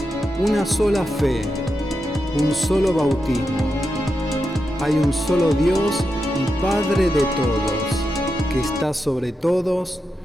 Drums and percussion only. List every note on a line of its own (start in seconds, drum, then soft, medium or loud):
0.11 closed hi-hat soft
0.23 kick medium
0.23 closed hi-hat soft
0.35 closed hi-hat soft
0.47 closed hi-hat medium
0.59 closed hi-hat soft
0.71 kick medium
0.71 closed hi-hat soft
0.83 closed hi-hat soft
0.95 closed hi-hat medium
1.07 closed hi-hat soft
1.19 kick loud
1.19 closed hi-hat soft
1.31 closed hi-hat soft
1.43 closed hi-hat medium
1.55 closed hi-hat soft
1.67 kick loud
1.67 closed hi-hat soft
1.79 closed hi-hat soft
1.91 closed hi-hat medium
2.03 closed hi-hat soft
2.15 kick medium
2.15 closed hi-hat soft
2.27 closed hi-hat soft
2.39 closed hi-hat medium
2.51 closed hi-hat soft
2.63 kick loud
2.63 closed hi-hat soft
2.75 closed hi-hat soft
2.87 closed hi-hat medium
2.99 closed hi-hat soft
3.11 kick loud
3.11 closed hi-hat soft
3.23 closed hi-hat soft
3.35 closed hi-hat medium
3.47 closed hi-hat soft
3.59 kick loud
3.59 closed hi-hat soft
3.71 closed hi-hat soft
3.83 closed hi-hat medium
3.96 closed hi-hat soft
4.07 kick loud
4.07 closed hi-hat soft
4.20 closed hi-hat soft
4.32 closed hi-hat medium
4.44 closed hi-hat soft
4.55 kick loud
4.55 closed hi-hat soft
4.68 closed hi-hat soft
4.79 closed hi-hat medium
4.91 closed hi-hat soft
5.03 kick loud
5.03 closed hi-hat soft
5.15 closed hi-hat soft
5.27 closed hi-hat medium
5.40 closed hi-hat soft
5.51 kick loud
5.51 closed hi-hat soft
5.63 closed hi-hat soft
5.75 closed hi-hat medium
5.88 closed hi-hat soft
5.99 kick loud
5.99 closed hi-hat soft
6.12 closed hi-hat soft
6.23 closed hi-hat medium
6.36 closed hi-hat soft
6.47 kick loud
6.47 closed hi-hat soft
6.59 closed hi-hat soft
6.71 closed hi-hat medium
6.83 closed hi-hat soft
6.95 kick loud
6.95 closed hi-hat soft
7.08 closed hi-hat soft
7.20 closed hi-hat medium
7.32 closed hi-hat soft
7.43 kick loud
7.43 closed hi-hat soft
7.56 closed hi-hat soft
7.68 closed hi-hat medium
7.80 closed hi-hat soft
7.91 kick medium
7.91 closed hi-hat soft
8.04 closed hi-hat soft
8.16 closed hi-hat medium
8.27 closed hi-hat soft
8.39 kick loud
8.39 closed hi-hat soft
8.51 closed hi-hat soft
8.63 closed hi-hat medium
8.76 closed hi-hat soft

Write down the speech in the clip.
una sola fe un solo bautismo. Hay un solo Dios y Padre de todos, que está sobre todos,